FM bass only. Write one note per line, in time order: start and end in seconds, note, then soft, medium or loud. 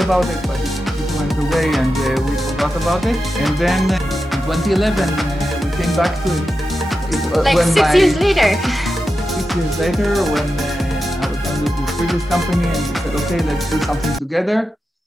0.22 0.40 G1 medium
0.55 0.63 G1 loud
0.66 0.83 G1 medium
1.09 1.26 G1 loud
1.52 1.69 C#2 loud
1.95 2.12 G1 loud
2.27 2.36 G#1 loud
2.38 2.55 G#1 medium
2.81 2.99 G#1 loud
3.25 3.42 G#1 medium
3.68 3.85 G#1 medium
4.00 4.09 C#2 loud
4.11 4.28 C#2 medium
4.54 4.71 C#2 loud
4.97 5.14 C#2 medium
5.40 5.58 C#2 medium
5.73 5.81 D#2 loud
5.84 6.01 D#2 medium
6.27 6.44 D#2 medium
6.70 6.87 D#2 medium
7.13 7.30 D#2 loud
7.46 7.54 A#1 loud
7.56 7.73 A#1 medium
7.99 8.17 A#1 medium
8.43 8.60 F2 loud
8.86 9.03 A#1 loud
9.18 9.27 F1 loud
9.29 9.46 F1 medium
9.72 9.89 F1 loud
10.15 10.32 F1 medium
10.58 10.76 F1 medium
10.91 10.99 F1 loud
11.02 11.19 F1 medium
11.45 11.62 F1 medium
11.88 12.05 F1 medium
12.31 12.48 F1 medium
12.64 12.72 G1 loud
12.74 12.91 G1 medium
13.17 13.35 G1 loud
13.61 13.78 G1 medium
14.04 14.19 G1 medium